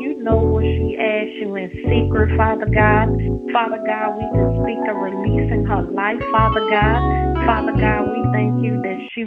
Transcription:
0.00 0.33 C#4 medium
0.00 0.30 D4 medium
0.00 0.31 F#4 medium
0.00 0.32 A4 medium
0.29 0.85 E1 medium
0.29 1.22 B3 medium
0.29 1.23 D4 medium
0.29 1.23 F#4 medium
0.29 1.24 A4 medium
1.74 muted fingered electric bass stroke soft
1.84 2.13 F#1 medium
1.84 2.55 B3 medium
1.84 2.56 D4 medium
1.84 2.56 F#4 medium
1.84 2.57 A4 medium
2.18 2.44 E1 medium
2.67 2.78 A#1 medium
2.77 3.33 A1 loud
2.77 3.70 B3 medium
2.77 3.70 C#4 medium
2.77 3.71 F#4 medium
2.77 3.71 G#4 medium
3.72 3.88 E5 medium
3.89 4.01 F#5 medium
4.02 4.31 G#5 medium
4.22 muted fingered electric bass stroke soft
4.31 4.61 A1 medium
4.31 5.02 B3 medium
4.31 5.03 C#4 medium
4.31 5.04 F#4 medium
4.31 5.04 B4 medium
4.31 4.62 E5 medium
4.64 4.81 G#5 medium
4.83 4.95 A5 medium
4.95 5.24 B5 medium
5.25 5.80 A1 medium
5.25 6.18 B3 medium
5.25 6.18 C#4 medium
5.25 6.19 E4 medium
5.25 6.20 G#4 medium
6.20 6.49 C#5 loud
6.20 muted fingered electric bass stroke soft
6.38 6.49 B1 medium
6.52 6.71 A4 medium
6.74 6.94 G#4 medium
6.80 7.58 C#2 medium
6.80 7.29 B3 medium
6.80 7.30 C#4 medium
6.80 7.30 E4 medium
6.80 7.31 G#4 medium
6.95 7.32 F#4 medium
7.35 7.56 E4 medium
7.41 7.67 B3 medium
7.41 7.67 C#4 medium
7.41 7.68 E4 medium
7.41 7.68 F#4 medium
7.56 7.76 C#4 medium
7.72 7.90 B1 medium
7.72 8.65 A3 medium
7.72 8.66 C#4 medium
7.72 8.66 D4 medium
7.72 8.67 F#4 medium
7.77 9.09 B3 medium
8.06 muted fingered electric bass stroke soft
8.24 8.77 B2 loud

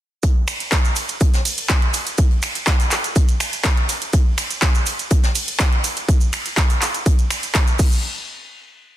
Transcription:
0.23 kick loud
0.23 closed hi-hat medium
0.23 cabasa medium
0.47 finger snap medium
0.47 closed hi-hat medium
0.47 open hi-hat loud
0.47 ride medium
0.47 cabasa medium
0.60 closed hi-hat medium
0.60 cabasa soft
0.71 kick loud
0.71 snare loud
0.71 clap loud
0.71 closed hi-hat medium
0.71 cabasa medium
0.85 closed hi-hat soft
0.85 cabasa soft
0.96 closed hi-hat medium
0.96 open hi-hat loud
0.96 ride medium
0.96 cabasa medium
1.09 closed hi-hat medium
1.09 cabasa soft
1.20 kick loud
1.20 closed hi-hat medium
1.20 cabasa soft
1.34 snare medium
1.34 closed hi-hat soft
1.34 cabasa soft
1.45 open hi-hat medium
1.45 open hi-hat loud
1.45 ride medium
1.45 cabasa medium
1.57 closed hi-hat medium
1.57 cabasa soft
1.69 kick loud
1.69 snare loud
1.69 clap loud
1.69 closed hi-hat medium
1.69 cabasa medium
1.82 closed hi-hat soft
1.93 closed hi-hat medium
1.93 open hi-hat loud
1.93 ride medium
1.93 cabasa medium
2.06 closed hi-hat soft
2.06 closed hi-hat medium
2.06 cabasa soft
2.18 kick loud
2.18 closed hi-hat medium
2.18 cabasa medium
2.31 closed hi-hat soft
2.42 finger snap medium
2.42 closed hi-hat medium
2.42 open hi-hat loud
2.42 ride medium
2.42 cabasa loud
2.55 closed hi-hat soft
2.55 closed hi-hat medium
2.55 cabasa soft
2.67 kick loud
2.67 snare loud
2.67 clap loud
2.67 closed hi-hat medium
2.67 cabasa medium
2.79 closed hi-hat soft
2.79 open hi-hat medium
2.79 cabasa soft
2.91 clap medium
2.91 closed hi-hat medium
2.91 open hi-hat loud
2.91 ride medium
2.91 cabasa medium
3.04 closed hi-hat medium
3.04 cabasa soft
3.16 kick loud
3.16 closed hi-hat medium
3.16 cabasa medium
3.28 closed hi-hat soft
3.28 cabasa soft
3.40 finger snap medium
3.40 closed hi-hat medium
3.40 open hi-hat loud
3.40 ride medium
3.40 cabasa medium
3.53 closed hi-hat medium
3.53 cabasa soft
3.64 kick loud
3.64 snare loud
3.64 clap loud
3.64 closed hi-hat medium
3.64 cabasa medium
3.77 closed hi-hat soft
3.89 snare soft
3.89 closed hi-hat medium
3.89 open hi-hat loud
3.89 ride medium
3.89 cabasa medium
4.02 closed hi-hat medium
4.02 closed hi-hat soft
4.02 cabasa soft
4.13 kick loud
4.13 closed hi-hat medium
4.13 cabasa medium
4.38 finger snap medium
4.38 closed hi-hat medium
4.38 open hi-hat loud
4.38 ride medium
4.38 cabasa medium
4.50 closed hi-hat medium
4.50 cabasa soft
4.62 kick loud
4.62 snare loud
4.62 clap loud
4.62 closed hi-hat medium
4.62 cabasa medium
4.75 closed hi-hat soft
4.75 cabasa soft
4.86 closed hi-hat medium
4.86 open hi-hat loud
4.86 ride medium
4.86 cabasa loud
4.99 closed hi-hat medium
4.99 cabasa soft
5.10 kick loud
5.10 closed hi-hat medium
5.10 cabasa medium
5.23 snare medium
5.23 closed hi-hat soft
5.23 cabasa soft
5.35 open hi-hat loud
5.35 open hi-hat medium
5.35 ride medium
5.35 cabasa loud
5.48 closed hi-hat medium
5.48 cabasa soft
5.59 kick loud
5.59 snare loud
5.59 clap loud
5.59 closed hi-hat medium
5.59 cabasa medium
5.72 closed hi-hat soft
5.84 closed hi-hat medium
5.84 open hi-hat loud
5.84 ride medium
5.84 cabasa loud
5.96 closed hi-hat soft
5.96 closed hi-hat medium
5.96 cabasa soft
6.09 kick loud
6.09 closed hi-hat medium
6.09 cabasa medium
6.21 closed hi-hat soft
6.21 cabasa soft
6.33 finger snap medium
6.33 closed hi-hat medium
6.33 open hi-hat loud
6.33 ride medium
6.33 cabasa loud
6.46 closed hi-hat soft
6.46 cabasa soft
6.56 kick loud
6.56 snare loud
6.56 clap loud
6.56 closed hi-hat medium
6.56 cabasa medium
6.70 closed hi-hat soft
6.70 open hi-hat medium
6.70 cabasa soft
6.82 clap medium
6.82 closed hi-hat medium
6.82 open hi-hat loud
6.82 ride medium
6.82 cabasa medium
6.94 closed hi-hat medium
6.94 cabasa soft
7.06 kick loud
7.06 closed hi-hat medium
7.06 cabasa medium
7.19 closed hi-hat soft
7.19 cabasa soft
7.30 finger snap medium
7.30 closed hi-hat medium
7.30 open hi-hat loud
7.30 ride medium
7.30 cabasa loud
7.43 closed hi-hat medium
7.43 cabasa soft
7.55 kick loud
7.55 snare loud
7.55 clap loud
7.55 closed hi-hat medium
7.55 cabasa medium
7.67 closed hi-hat soft
7.67 cabasa soft
7.79 kick loud
7.79 crash medium
7.79 cabasa loud
7.92 cabasa soft

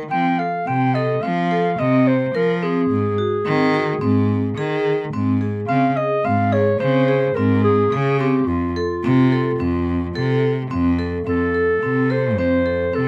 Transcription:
0.11 0.35 F3 medium
0.11 0.29 C4 medium
0.11 0.40 G5 medium
0.39 0.57 A4 medium
0.39 0.69 F5 medium
0.67 1.15 C3 medium
0.67 0.85 C4 medium
0.67 0.96 G5 medium
0.95 1.13 A4 medium
0.95 1.24 D#5 medium
1.22 1.71 F3 medium
1.22 1.40 C4 medium
1.22 1.81 F5 medium
1.51 1.69 A4 medium
1.79 2.26 C3 medium
1.79 2.14 C4 medium
1.79 2.09 D#5 medium
2.08 2.37 C5 medium
2.35 2.82 F3 medium
2.35 2.52 A#4 medium
2.35 2.65 A#4 medium
2.63 2.97 C4 medium
2.63 4.86 G#4 medium
2.90 3.14 G#2 medium
3.18 3.36 F#4 medium
3.46 3.94 D#3 medium
3.46 3.63 C4 medium
3.74 3.91 F#4 medium
4.01 4.49 G#2 medium
4.01 4.36 C4 medium
4.57 5.05 D#3 medium
4.57 4.92 G#4 medium
5.13 5.61 G#2 medium
5.13 5.31 C4 medium
5.41 5.59 G#4 medium
5.68 5.93 C#3 medium
5.68 5.86 C4 medium
5.68 5.98 F5 medium
5.97 6.14 G#4 medium
5.97 6.26 D#5 medium
6.25 6.72 G#2 medium
6.25 6.42 C4 medium
6.25 6.54 F5 medium
6.53 6.70 G#4 medium
6.53 6.79 C#5 medium
6.80 7.28 C#3 medium
6.80 6.98 C4 medium
6.80 7.37 C5 medium
7.08 7.26 G#4 medium
7.35 7.84 G#2 medium
7.35 7.71 C4 medium
7.35 7.63 A#4 medium
7.64 8.16 G#4 medium
7.92 8.40 C#3 medium
7.92 8.10 G#4 medium
8.20 8.55 C4 medium
8.20 8.49 G4 medium
8.47 8.72 F2 medium
8.47 10.70 F4 medium
8.76 8.94 A4 medium
9.04 9.51 C3 medium
9.04 9.22 C4 medium
9.32 9.49 A4 medium
9.60 10.07 F2 medium
9.60 9.95 C4 medium
10.15 10.63 C3 medium
10.15 10.50 A4 medium
10.71 11.18 F2 medium
10.71 10.88 C4 medium
10.99 11.16 A4 medium
11.26 11.74 F2 medium
11.26 11.44 C4 medium
11.26 12.13 A4 medium
11.54 11.72 A4 medium
11.82 12.39 C3 medium
11.82 12.00 C4 medium
12.10 12.27 A4 medium
12.10 12.38 C5 medium
12.38 12.85 F2 medium
12.38 12.56 C4 medium
12.38 12.97 C5 medium
12.66 12.83 A4 medium
12.93 13.07 C3 medium
12.93 13.07 C4 medium
12.93 13.07 A4 medium

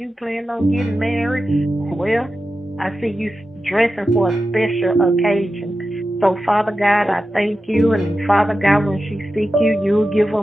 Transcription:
0.59 4.03 G2 soft
1.48 4.07 D3 soft
4.07 7.70 A#2 soft
4.95 7.74 F3 soft
7.74 10.38 G2 soft
7.74 9.55 A#4 soft
8.65 10.38 D3 soft
9.54 10.38 D5 soft

